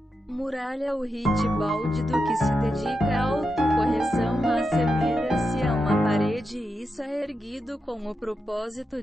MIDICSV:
0, 0, Header, 1, 2, 480
1, 0, Start_track
1, 0, Key_signature, -4, "major"
1, 0, Tempo, 583090
1, 1028, Time_signature, 2, 2, 24, 8
1, 6843, End_track
2, 0, Start_track
2, 0, Title_t, "Grand piano"
2, 0, Program_c, 0, 0
2, 1031, Note_on_c, 0, 32, 61
2, 1031, Note_on_c, 0, 84, 89
2, 1035, Note_on_c, 0, 44, 67
2, 1146, Note_on_c, 0, 85, 81
2, 1150, Note_off_c, 0, 84, 0
2, 1235, Note_off_c, 0, 32, 0
2, 1237, Note_off_c, 0, 44, 0
2, 1275, Note_on_c, 0, 51, 44
2, 1280, Note_on_c, 0, 63, 39
2, 1282, Note_on_c, 0, 68, 41
2, 1340, Note_off_c, 0, 85, 0
2, 1388, Note_on_c, 0, 84, 75
2, 1405, Note_off_c, 0, 51, 0
2, 1409, Note_off_c, 0, 63, 0
2, 1411, Note_off_c, 0, 68, 0
2, 1510, Note_on_c, 0, 51, 61
2, 1513, Note_on_c, 0, 39, 58
2, 1713, Note_off_c, 0, 51, 0
2, 1715, Note_off_c, 0, 39, 0
2, 1730, Note_off_c, 0, 84, 0
2, 1753, Note_on_c, 0, 51, 38
2, 1756, Note_on_c, 0, 82, 85
2, 1757, Note_on_c, 0, 63, 46
2, 1760, Note_on_c, 0, 68, 48
2, 1872, Note_off_c, 0, 82, 0
2, 1872, Note_on_c, 0, 81, 75
2, 1883, Note_off_c, 0, 51, 0
2, 1886, Note_off_c, 0, 63, 0
2, 1888, Note_off_c, 0, 68, 0
2, 1978, Note_on_c, 0, 80, 76
2, 1981, Note_on_c, 0, 49, 74
2, 1983, Note_on_c, 0, 37, 65
2, 1990, Note_off_c, 0, 81, 0
2, 2187, Note_off_c, 0, 37, 0
2, 2187, Note_off_c, 0, 49, 0
2, 2232, Note_on_c, 0, 53, 41
2, 2232, Note_on_c, 0, 61, 49
2, 2238, Note_on_c, 0, 68, 48
2, 2268, Note_off_c, 0, 80, 0
2, 2352, Note_on_c, 0, 79, 74
2, 2362, Note_off_c, 0, 53, 0
2, 2362, Note_off_c, 0, 61, 0
2, 2366, Note_off_c, 0, 68, 0
2, 2468, Note_off_c, 0, 79, 0
2, 2471, Note_on_c, 0, 44, 60
2, 2473, Note_on_c, 0, 77, 83
2, 2477, Note_on_c, 0, 32, 66
2, 2586, Note_on_c, 0, 79, 77
2, 2588, Note_off_c, 0, 77, 0
2, 2671, Note_off_c, 0, 44, 0
2, 2674, Note_off_c, 0, 32, 0
2, 2702, Note_on_c, 0, 53, 44
2, 2708, Note_on_c, 0, 61, 44
2, 2715, Note_on_c, 0, 68, 51
2, 2776, Note_off_c, 0, 79, 0
2, 2824, Note_on_c, 0, 77, 74
2, 2834, Note_off_c, 0, 53, 0
2, 2838, Note_off_c, 0, 61, 0
2, 2843, Note_off_c, 0, 68, 0
2, 2943, Note_off_c, 0, 77, 0
2, 2943, Note_on_c, 0, 39, 70
2, 2943, Note_on_c, 0, 51, 76
2, 2944, Note_on_c, 0, 80, 104
2, 3037, Note_off_c, 0, 80, 0
2, 3050, Note_on_c, 0, 80, 88
2, 3145, Note_off_c, 0, 39, 0
2, 3145, Note_off_c, 0, 51, 0
2, 3178, Note_on_c, 0, 58, 48
2, 3182, Note_on_c, 0, 63, 57
2, 3183, Note_on_c, 0, 61, 43
2, 3245, Note_off_c, 0, 80, 0
2, 3293, Note_on_c, 0, 79, 80
2, 3310, Note_off_c, 0, 58, 0
2, 3313, Note_off_c, 0, 63, 0
2, 3314, Note_off_c, 0, 61, 0
2, 3400, Note_on_c, 0, 34, 70
2, 3403, Note_on_c, 0, 46, 67
2, 3582, Note_off_c, 0, 79, 0
2, 3611, Note_off_c, 0, 34, 0
2, 3613, Note_off_c, 0, 46, 0
2, 3648, Note_on_c, 0, 58, 45
2, 3650, Note_on_c, 0, 77, 86
2, 3656, Note_on_c, 0, 61, 53
2, 3658, Note_on_c, 0, 63, 52
2, 3764, Note_on_c, 0, 75, 78
2, 3774, Note_off_c, 0, 77, 0
2, 3783, Note_off_c, 0, 58, 0
2, 3789, Note_off_c, 0, 61, 0
2, 3790, Note_off_c, 0, 63, 0
2, 3884, Note_on_c, 0, 51, 82
2, 3884, Note_on_c, 0, 77, 90
2, 3890, Note_on_c, 0, 39, 65
2, 3891, Note_off_c, 0, 75, 0
2, 4011, Note_off_c, 0, 77, 0
2, 4012, Note_on_c, 0, 79, 81
2, 4094, Note_off_c, 0, 51, 0
2, 4097, Note_off_c, 0, 39, 0
2, 4124, Note_on_c, 0, 77, 86
2, 4125, Note_on_c, 0, 58, 45
2, 4131, Note_on_c, 0, 61, 53
2, 4132, Note_on_c, 0, 63, 53
2, 4135, Note_off_c, 0, 79, 0
2, 4251, Note_off_c, 0, 77, 0
2, 4253, Note_on_c, 0, 75, 71
2, 4261, Note_off_c, 0, 58, 0
2, 4265, Note_off_c, 0, 61, 0
2, 4266, Note_off_c, 0, 63, 0
2, 4364, Note_on_c, 0, 79, 82
2, 4370, Note_on_c, 0, 46, 63
2, 4373, Note_on_c, 0, 34, 70
2, 4376, Note_off_c, 0, 75, 0
2, 4579, Note_off_c, 0, 46, 0
2, 4581, Note_off_c, 0, 34, 0
2, 4623, Note_on_c, 0, 38, 70
2, 4627, Note_on_c, 0, 50, 71
2, 4757, Note_off_c, 0, 79, 0
2, 4815, Note_off_c, 0, 38, 0
2, 4817, Note_off_c, 0, 50, 0
2, 4844, Note_on_c, 0, 44, 87
2, 4849, Note_on_c, 0, 51, 67
2, 4849, Note_on_c, 0, 60, 71
2, 4852, Note_on_c, 0, 63, 69
2, 4853, Note_on_c, 0, 68, 78
2, 4854, Note_on_c, 0, 72, 74
2, 4856, Note_on_c, 0, 84, 56
2, 5120, Note_off_c, 0, 44, 0
2, 5123, Note_off_c, 0, 51, 0
2, 5123, Note_off_c, 0, 60, 0
2, 5124, Note_off_c, 0, 63, 0
2, 5125, Note_off_c, 0, 68, 0
2, 5125, Note_off_c, 0, 72, 0
2, 5126, Note_off_c, 0, 84, 0
2, 6843, End_track
0, 0, End_of_file